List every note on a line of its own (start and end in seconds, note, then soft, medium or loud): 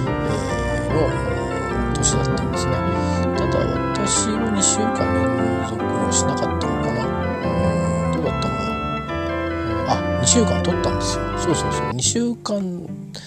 0.07 0.33 D2 medium
0.07 0.33 D3 medium
0.07 0.26 D4 medium
0.07 0.33 A#4 medium
0.29 0.47 C4 medium
0.50 0.76 A#1 medium
0.50 0.75 A#2 medium
0.50 0.68 A#3 medium
0.50 0.75 D5 medium
0.70 0.88 D4 medium
0.90 1.61 C2 medium
0.90 1.61 C3 medium
0.90 1.16 E4 medium
0.90 1.08 C5 medium
1.11 1.37 A#4 medium
1.31 1.56 F4 medium
1.51 1.69 A4 medium
1.71 1.89 A#1 medium
1.71 1.89 A#2 medium
1.71 2.42 G4 medium
1.91 2.10 D2 medium
1.91 2.10 D3 medium
2.12 2.30 C2 medium
2.12 2.31 C3 medium
2.12 2.38 A#4 medium
2.33 2.51 E2 medium
2.33 2.51 E3 medium
2.53 3.24 F2 medium
2.53 3.24 F3 medium
2.53 2.71 F4 medium
2.53 3.24 A4 medium
2.74 2.92 E4 medium
2.95 3.13 D4 medium
3.16 3.33 C4 medium
3.35 4.06 C2 loud
3.35 4.06 C3 medium
3.35 4.05 E4 medium
3.35 3.61 C5 medium
3.76 3.94 B4 medium
3.95 4.14 A4 medium
4.15 4.86 G2 medium
4.15 4.87 G3 loud
4.15 4.41 D4 medium
4.15 4.34 G4 medium
4.36 4.54 F4 medium
4.56 5.62 C4 medium
4.56 4.75 E4 medium
4.77 4.95 G4 medium
4.98 5.23 F2 loud
4.98 5.23 F3 loud
4.98 5.23 A4 medium
5.38 5.64 A3 medium
5.38 5.64 F4 medium
5.79 5.98 G2 medium
5.79 5.97 G3 medium
5.79 6.50 B3 medium
5.79 6.50 G4 medium
6.00 6.26 F2 medium
6.00 6.26 F3 medium
6.43 6.60 E2 medium
6.43 6.60 E3 medium
6.63 6.88 D2 loud
6.63 6.88 D3 loud
6.63 7.33 A3 medium
6.63 6.80 F4 medium
6.83 7.01 A4 medium
7.04 7.29 F2 medium
7.04 7.29 F3 medium
7.04 7.21 G4 medium
7.23 7.41 B4 medium
7.43 8.15 E2 medium
7.43 8.14 E3 medium
7.43 7.70 G3 medium
7.43 8.14 C5 medium
7.85 8.03 A3 medium
8.05 8.23 B3 medium
8.26 8.52 C2 medium
8.26 8.52 C3 medium
8.26 8.97 A3 medium
8.26 8.97 E5 medium
8.67 8.93 D2 medium
8.67 8.93 D3 medium
9.09 9.79 E2 medium
9.09 9.79 E3 medium
9.09 9.79 E4 medium
9.09 9.26 D5 medium
9.29 9.46 C5 medium
9.50 9.67 B4 medium
9.71 9.88 C5 medium
9.90 10.60 F2 medium
9.90 10.60 F3 medium
9.90 10.15 D4 medium
9.90 10.60 D5 medium
10.31 10.56 F4 medium
10.71 11.41 G1 medium
10.71 11.42 G2 medium
10.71 10.89 E4 medium
10.71 11.92 B4 medium
10.92 11.09 D4 medium
11.13 11.30 E4 medium
11.33 11.50 F4 medium
11.52 11.92 D2 medium
11.52 11.92 D3 medium
11.52 11.70 G4 medium
11.73 11.91 A4 medium